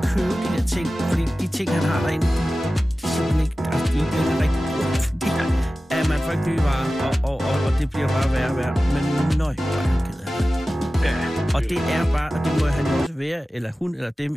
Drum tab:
CC |----------------|x---------------|----------------|----------------|
HH |-xox-xox-xox-xox|-xox-xox-xox-xox|-xox-xox-xox-xox|-xox-xox-xox-xox|
SH |xxxxxxxxxxxxxxxx|xxxxxxxxxxxxxxxx|xxxxxxxxxxxxxxxx|xxxxxxxxxxxxxxxx|
CP |----------------|----x-------x---|----x-------x---|----x-------x---|
SD |oooooooooooooo--|----------------|----------------|----------------|
BD |o---o---o-------|o---o---o---o---|o---o---o---o---|o---o---o---o---|

CC |----------------|x---------------|
HH |-xox-xox-xox-xox|-xox-xox-xox-xox|
SH |xxxxxxxxxxxxxxxx|-xxxxxxxxxxxxxxx|
CP |----x--x--------|----x-------x---|
SD |------------o-oo|----------------|
BD |o---o---o---o---|o---o---o---o---|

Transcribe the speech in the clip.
købe de der ting, fordi de ting, han har derinde, de, de er simpelthen ikke, altså, de er jo ikke længere rigtig gode, fordi at man får ikke nye varer, og, og, og, og det bliver bare værre og værre. Men nøj, hvor er han ked af det altså. Ja. Og det er bare, og det må han jo også være, eller hun eller dem